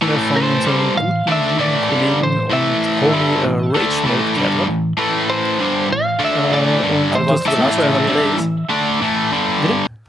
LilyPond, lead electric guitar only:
\new Staff \with { instrumentName = "Lead electric guitar" } { \time 4/4 \key a \minor \tempo 4 = 97 r8 c''4 f''8 e''8 d''4 c''8 | e''2 r2 | r8 c''4 f''8 e''8 d''4 c''8 | e''2 r2 | }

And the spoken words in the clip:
mehr von unserem guten, lieben Kollegen und Homie äh, Rage Mode gehört habe. Äh, und Aber warst du überrascht über die. Plays? Bitte?